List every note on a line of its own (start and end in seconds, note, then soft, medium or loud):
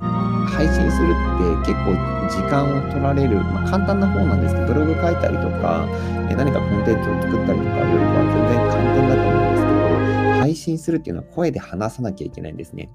0.00 0.41 A#1 soft
0.00 0.41 A#2 soft
0.00 0.56 A#2 soft
0.00 0.15 F3 soft
0.00 1.65 F3 soft
0.00 0.16 G3 soft
0.00 0.16 F4 soft
0.00 1.25 F4 soft
0.00 0.56 C#5 soft
0.00 0.51 D#5 medium
0.00 0.15 A#5 soft
0.17 0.56 G3 soft
0.17 0.53 G3 soft
0.17 0.53 G4 soft
0.17 0.54 C#6 soft
0.52 1.49 C2 soft
0.52 1.49 C3 soft
0.52 1.61 C3 soft
0.52 0.87 F3 soft
0.52 0.87 F4 soft
0.52 0.90 C#5 medium
0.52 0.88 G#5 soft
0.88 1.66 G#3 soft
0.88 1.26 G#3 soft
0.88 1.26 G#4 soft
0.88 1.26 C5 soft
0.88 1.27 C6 soft
1.25 1.63 F3 soft
1.25 1.66 F4 soft
1.25 1.63 F4 soft
1.25 4.39 C5 soft
1.25 1.64 D#5 soft
1.25 1.63 G#5 soft
1.62 2.66 C2 soft
1.62 2.83 C3 soft
1.62 2.66 C3 soft
1.62 1.98 C4 soft
1.62 1.98 G4 soft
1.62 2.79 E5 soft
1.62 1.99 C6 soft
2.00 2.40 A#3 soft
2.00 2.84 A#3 soft
2.00 2.40 E4 soft
2.00 2.41 C#6 soft
2.40 2.80 C4 soft
2.40 2.83 G4 soft
2.40 2.81 G4 soft
2.40 2.84 C#5 soft
2.40 2.81 C6 soft
2.80 3.86 F1 soft
2.80 3.86 F2 soft
2.80 5.19 F2 soft
2.80 3.18 F3 soft
2.80 3.19 F4 soft
2.80 6.33 F5 soft
2.80 3.18 G#5 soft
3.20 5.57 C3 soft
3.20 3.61 G#3 soft
3.20 3.61 G#4 soft
3.20 3.61 C6 soft
3.61 4.01 F3 soft
3.61 4.79 G#3 soft
3.61 4.01 F4 soft
3.61 4.01 G#5 soft
4.00 5.06 F1 soft
4.00 5.06 F2 soft
4.00 4.40 G#3 soft
4.00 6.35 F4 soft
4.00 4.38 G#4 soft
4.00 4.41 C6 soft
4.40 4.78 F3 soft
4.40 6.76 C5 soft
4.40 5.21 C#5 soft
4.40 4.78 G#5 soft
4.80 5.97 G#3 soft
4.80 5.20 G#3 soft
4.80 5.21 C6 soft
5.20 6.24 F1 soft
5.20 7.64 F2 soft
5.20 6.24 F2 soft
5.20 5.59 F3 soft
5.20 5.59 C5 soft
5.20 5.60 G#5 soft
5.58 7.63 C3 soft
5.58 5.98 G#3 soft
5.58 6.37 A#4 soft
5.58 5.99 C6 soft
5.98 6.35 F3 soft
5.98 7.19 G#3 soft
5.98 6.35 G#5 soft
6.36 7.46 F1 soft
6.36 7.46 F2 soft
6.36 6.78 G#3 soft
6.36 7.60 C4 soft
6.36 7.57 C4 soft
6.36 7.63 F4 soft
6.36 6.78 G#4 soft
6.36 7.43 C5 soft
6.36 7.56 C5 soft
6.40 6.80 C6 soft
6.78 7.20 F3 soft
6.78 7.20 G4 soft
6.78 8.37 C5 soft
6.78 7.22 G#5 soft
7.19 7.60 G#3 soft
7.19 7.98 G#3 soft
7.19 7.60 F4 soft
7.19 7.61 C6 soft
7.58 10.43 G#1 medium
7.58 10.43 G#2 soft
7.58 10.43 D#3 medium
7.58 10.43 C4 soft
7.58 7.99 F4 medium
7.58 7.98 F4 medium
7.58 9.95 G#4 medium
7.58 9.95 C5 medium
7.58 7.98 F5 medium
7.58 7.99 F5 medium
7.63 9.96 G#5 medium
7.80 10.43 D#3 soft
7.98 10.43 G#3 soft
7.98 8.77 D#4 medium
7.98 8.77 D#5 medium
7.98 8.77 D#5 soft
8.18 10.35 D#4 soft
8.38 10.16 C5 soft
8.57 9.97 G#4 soft
8.75 9.58 F4 medium
8.75 9.15 D#5 soft
8.75 9.58 F5 medium
8.75 9.59 F5 medium
8.96 9.36 C6 soft
9.17 9.56 D#5 soft
9.37 9.77 C6 soft
9.57 9.98 D#4 medium
9.57 9.99 D#4 medium
9.57 10.43 D#5 soft
9.57 9.99 D#5 medium
9.57 10.00 D#5 medium
9.57 9.98 D#5 medium
9.78 10.43 C6 soft
9.97 10.43 C4 medium
9.97 10.43 G#4 medium
9.97 10.43 G#4 soft
9.97 10.43 G#4 medium
9.97 10.43 C5 medium
9.97 10.43 G#5 medium
10.17 10.43 C5 soft
10.36 10.43 D#4 soft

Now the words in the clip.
配信するって結構時間を取られる、まあ、簡単な方なんですけど、ブログ書いたりとか、何かコンテンツを作ったりとかよりかは全然簡単だと思うんですけど、配信するっていうのは声で話さなきゃいけないんですね。